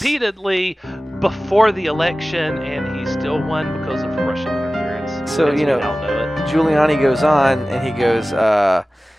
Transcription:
0, 0, Header, 1, 2, 480
1, 0, Start_track
1, 0, Key_signature, -3, "minor"
1, 0, Tempo, 575264
1, 697, Time_signature, 3, 2, 24, 8
1, 1170, Tempo, 558659
1, 3570, Tempo, 545951
1, 7294, End_track
2, 0, Start_track
2, 0, Title_t, "Grand piano"
2, 0, Program_c, 0, 0
2, 697, Note_on_c, 0, 36, 31
2, 858, Control_c, 0, 64, 127
2, 943, Note_on_c, 0, 43, 29
2, 1167, Note_on_c, 0, 48, 31
2, 1620, Note_on_c, 0, 67, 45
2, 1621, Note_on_c, 0, 51, 38
2, 1841, Note_off_c, 0, 43, 0
2, 2067, Note_off_c, 0, 67, 0
2, 2074, Note_off_c, 0, 36, 0
2, 2079, Note_off_c, 0, 48, 0
2, 2087, Note_off_c, 0, 51, 0
2, 2100, Note_on_c, 0, 72, 55
2, 2108, Note_on_c, 0, 36, 43
2, 2120, Control_c, 0, 64, 0
2, 2260, Control_c, 0, 64, 127
2, 2348, Note_on_c, 0, 43, 35
2, 2352, Note_on_c, 0, 71, 52
2, 2358, Note_off_c, 0, 72, 0
2, 2580, Note_off_c, 0, 71, 0
2, 2588, Note_on_c, 0, 48, 37
2, 2593, Note_on_c, 0, 72, 57
2, 2840, Note_on_c, 0, 51, 42
2, 3049, Note_off_c, 0, 72, 0
2, 3061, Note_off_c, 0, 43, 0
2, 3074, Note_on_c, 0, 43, 37
2, 3078, Note_on_c, 0, 74, 62
2, 3306, Note_off_c, 0, 48, 0
2, 3307, Note_off_c, 0, 74, 0
2, 3319, Note_on_c, 0, 48, 37
2, 3319, Note_on_c, 0, 75, 57
2, 3534, Note_off_c, 0, 36, 0
2, 3545, Note_off_c, 0, 51, 0
2, 3547, Note_off_c, 0, 43, 0
2, 3553, Note_on_c, 0, 72, 71
2, 3556, Note_off_c, 0, 48, 0
2, 3562, Note_on_c, 0, 41, 47
2, 3571, Note_off_c, 0, 75, 0
2, 3580, Control_c, 0, 64, 0
2, 3743, Control_c, 0, 64, 127
2, 3804, Note_on_c, 0, 48, 41
2, 3804, Note_on_c, 0, 75, 62
2, 3811, Note_off_c, 0, 72, 0
2, 4047, Note_on_c, 0, 77, 74
2, 4049, Note_on_c, 0, 56, 37
2, 4055, Note_off_c, 0, 75, 0
2, 4293, Note_on_c, 0, 60, 49
2, 4488, Note_off_c, 0, 77, 0
2, 4517, Note_off_c, 0, 48, 0
2, 4520, Note_on_c, 0, 68, 63
2, 4530, Note_on_c, 0, 48, 44
2, 4753, Note_off_c, 0, 56, 0
2, 4767, Note_on_c, 0, 56, 41
2, 4956, Note_off_c, 0, 41, 0
2, 4975, Note_off_c, 0, 60, 0
2, 4983, Note_off_c, 0, 48, 0
2, 4992, Note_off_c, 0, 56, 0
2, 4995, Note_on_c, 0, 74, 83
2, 4997, Note_on_c, 0, 38, 54
2, 5004, Control_c, 0, 64, 0
2, 5007, Note_off_c, 0, 68, 0
2, 5161, Control_c, 0, 64, 127
2, 5228, Note_on_c, 0, 72, 75
2, 5237, Note_on_c, 0, 50, 41
2, 5241, Note_off_c, 0, 74, 0
2, 5454, Note_off_c, 0, 72, 0
2, 5477, Note_on_c, 0, 74, 81
2, 5485, Note_on_c, 0, 53, 42
2, 5714, Note_on_c, 0, 56, 45
2, 5945, Note_off_c, 0, 50, 0
2, 5952, Note_on_c, 0, 75, 62
2, 5958, Note_on_c, 0, 50, 45
2, 5971, Note_off_c, 0, 74, 0
2, 6182, Note_off_c, 0, 53, 0
2, 6185, Note_on_c, 0, 77, 62
2, 6196, Note_on_c, 0, 53, 42
2, 6200, Note_off_c, 0, 75, 0
2, 6400, Note_off_c, 0, 38, 0
2, 6412, Note_off_c, 0, 56, 0
2, 6422, Note_off_c, 0, 50, 0
2, 6422, Note_on_c, 0, 74, 71
2, 6428, Note_off_c, 0, 53, 0
2, 6437, Note_off_c, 0, 77, 0
2, 6437, Note_on_c, 0, 43, 49
2, 6445, Control_c, 0, 64, 0
2, 6576, Control_c, 0, 64, 127
2, 6666, Note_on_c, 0, 77, 63
2, 6676, Note_off_c, 0, 74, 0
2, 6677, Note_on_c, 0, 50, 37
2, 6915, Note_on_c, 0, 79, 70
2, 6919, Note_off_c, 0, 77, 0
2, 6919, Note_on_c, 0, 59, 36
2, 7160, Note_on_c, 0, 62, 38
2, 7294, Note_off_c, 0, 43, 0
2, 7294, Note_off_c, 0, 50, 0
2, 7294, Note_off_c, 0, 59, 0
2, 7294, Note_off_c, 0, 62, 0
2, 7294, Note_off_c, 0, 79, 0
2, 7294, End_track
0, 0, End_of_file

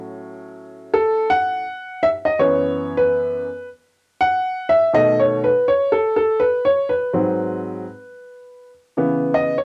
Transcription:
0, 0, Header, 1, 2, 480
1, 0, Start_track
1, 0, Tempo, 731707
1, 1327, Time_signature, 4, 2, 24, 8
1, 6324, End_track
2, 0, Start_track
2, 0, Title_t, "Upright piano"
2, 0, Program_c, 0, 0
2, 0, Note_on_c, 0, 45, 54
2, 0, Note_on_c, 0, 54, 50
2, 0, Note_on_c, 0, 61, 61
2, 613, Note_on_c, 0, 69, 92
2, 834, Note_off_c, 0, 69, 0
2, 852, Note_on_c, 0, 78, 103
2, 1063, Note_off_c, 0, 45, 0
2, 1065, Note_off_c, 0, 54, 0
2, 1066, Note_off_c, 0, 61, 0
2, 1330, Note_on_c, 0, 76, 102
2, 1344, Note_off_c, 0, 78, 0
2, 1363, Note_off_c, 0, 76, 0
2, 1477, Note_on_c, 0, 75, 89
2, 1561, Note_off_c, 0, 75, 0
2, 1567, Note_on_c, 0, 42, 56
2, 1569, Note_on_c, 0, 52, 49
2, 1571, Note_on_c, 0, 73, 89
2, 1573, Note_on_c, 0, 59, 62
2, 1951, Note_on_c, 0, 71, 90
2, 1970, Note_off_c, 0, 73, 0
2, 2261, Note_off_c, 0, 42, 0
2, 2262, Note_off_c, 0, 52, 0
2, 2264, Note_off_c, 0, 59, 0
2, 2408, Note_off_c, 0, 71, 0
2, 2760, Note_on_c, 0, 78, 100
2, 3078, Note_on_c, 0, 76, 97
2, 3093, Note_off_c, 0, 78, 0
2, 3237, Note_on_c, 0, 47, 57
2, 3241, Note_on_c, 0, 51, 53
2, 3245, Note_on_c, 0, 75, 100
2, 3247, Note_on_c, 0, 57, 64
2, 3248, Note_off_c, 0, 76, 0
2, 3409, Note_on_c, 0, 73, 83
2, 3411, Note_off_c, 0, 75, 0
2, 3557, Note_off_c, 0, 73, 0
2, 3568, Note_on_c, 0, 71, 79
2, 3583, Note_off_c, 0, 47, 0
2, 3586, Note_off_c, 0, 51, 0
2, 3589, Note_off_c, 0, 57, 0
2, 3716, Note_off_c, 0, 71, 0
2, 3727, Note_on_c, 0, 73, 91
2, 3884, Note_on_c, 0, 69, 83
2, 3892, Note_off_c, 0, 73, 0
2, 4034, Note_off_c, 0, 69, 0
2, 4044, Note_on_c, 0, 69, 77
2, 4196, Note_on_c, 0, 71, 90
2, 4210, Note_off_c, 0, 69, 0
2, 4350, Note_off_c, 0, 71, 0
2, 4362, Note_on_c, 0, 73, 86
2, 4521, Note_on_c, 0, 71, 83
2, 4530, Note_off_c, 0, 73, 0
2, 4678, Note_on_c, 0, 44, 54
2, 4680, Note_on_c, 0, 54, 49
2, 4684, Note_on_c, 0, 60, 60
2, 5138, Note_off_c, 0, 44, 0
2, 5140, Note_off_c, 0, 54, 0
2, 5142, Note_off_c, 0, 60, 0
2, 5698, Note_off_c, 0, 71, 0
2, 5884, Note_on_c, 0, 49, 53
2, 5887, Note_on_c, 0, 52, 47
2, 5890, Note_on_c, 0, 59, 59
2, 6128, Note_on_c, 0, 75, 90
2, 6284, Note_on_c, 0, 73, 80
2, 6293, Note_off_c, 0, 75, 0
2, 6324, Note_off_c, 0, 49, 0
2, 6324, Note_off_c, 0, 52, 0
2, 6324, Note_off_c, 0, 59, 0
2, 6324, Note_off_c, 0, 73, 0
2, 6324, End_track
0, 0, End_of_file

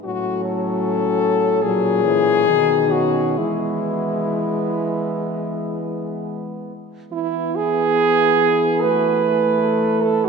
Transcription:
0, 0, Header, 1, 5, 480
1, 0, Start_track
1, 0, Key_signature, 4, "major"
1, 0, Tempo, 792602
1, 41, Time_signature, 4, 2, 24, 8
1, 1001, Tempo, 835655
1, 1481, Tempo, 925926
1, 3881, Tempo, 849858
1, 4841, Tempo, 804290
1, 5718, End_track
2, 0, Start_track
2, 0, Title_t, "French horn"
2, 0, Program_c, 0, 60
2, 25, Note_on_c, 0, 66, 101
2, 251, Note_off_c, 0, 66, 0
2, 271, Note_on_c, 0, 69, 109
2, 982, Note_on_c, 0, 68, 127
2, 991, Note_off_c, 0, 69, 0
2, 1701, Note_on_c, 0, 66, 102
2, 1709, Note_off_c, 0, 68, 0
2, 1943, Note_on_c, 0, 64, 94
2, 1950, Note_off_c, 0, 66, 0
2, 3388, Note_off_c, 0, 64, 0
2, 4841, Note_on_c, 0, 66, 82
2, 5084, Note_on_c, 0, 68, 81
2, 5093, Note_off_c, 0, 66, 0
2, 5321, Note_on_c, 0, 69, 85
2, 5329, Note_off_c, 0, 68, 0
2, 5718, Note_off_c, 0, 69, 0
2, 5718, End_track
3, 0, Start_track
3, 0, Title_t, "French horn"
3, 0, Program_c, 1, 60
3, 32, Note_on_c, 1, 61, 85
3, 973, Note_off_c, 1, 61, 0
3, 996, Note_on_c, 1, 61, 84
3, 1476, Note_on_c, 1, 63, 85
3, 1484, Note_off_c, 1, 61, 0
3, 1700, Note_on_c, 1, 61, 82
3, 1708, Note_off_c, 1, 63, 0
3, 1948, Note_off_c, 1, 61, 0
3, 1953, Note_on_c, 1, 59, 77
3, 3680, Note_off_c, 1, 59, 0
3, 3883, Note_on_c, 1, 64, 108
3, 4130, Note_on_c, 1, 68, 127
3, 4138, Note_off_c, 1, 64, 0
3, 4842, Note_on_c, 1, 71, 109
3, 4851, Note_off_c, 1, 68, 0
3, 5564, Note_on_c, 1, 69, 101
3, 5573, Note_off_c, 1, 71, 0
3, 5696, Note_on_c, 1, 66, 98
3, 5705, Note_off_c, 1, 69, 0
3, 5718, Note_off_c, 1, 66, 0
3, 5718, End_track
4, 0, Start_track
4, 0, Title_t, "French horn"
4, 0, Program_c, 2, 60
4, 29, Note_on_c, 2, 54, 82
4, 971, Note_off_c, 2, 54, 0
4, 991, Note_on_c, 2, 54, 87
4, 1220, Note_off_c, 2, 54, 0
4, 1223, Note_on_c, 2, 52, 85
4, 1480, Note_on_c, 2, 51, 73
4, 1488, Note_off_c, 2, 52, 0
4, 1946, Note_on_c, 2, 56, 76
4, 1954, Note_off_c, 2, 51, 0
4, 3697, Note_off_c, 2, 56, 0
4, 3883, Note_on_c, 2, 59, 80
4, 4855, Note_on_c, 2, 57, 89
4, 4864, Note_off_c, 2, 59, 0
4, 5718, Note_off_c, 2, 57, 0
4, 5718, End_track
5, 0, Start_track
5, 0, Title_t, "French horn"
5, 0, Program_c, 3, 60
5, 33, Note_on_c, 3, 45, 77
5, 993, Note_on_c, 3, 46, 85
5, 1002, Note_off_c, 3, 45, 0
5, 1473, Note_off_c, 3, 46, 0
5, 1477, Note_on_c, 3, 47, 74
5, 1948, Note_on_c, 3, 52, 70
5, 1956, Note_off_c, 3, 47, 0
5, 3698, Note_off_c, 3, 52, 0
5, 3885, Note_on_c, 3, 52, 79
5, 5718, Note_off_c, 3, 52, 0
5, 5718, End_track
0, 0, End_of_file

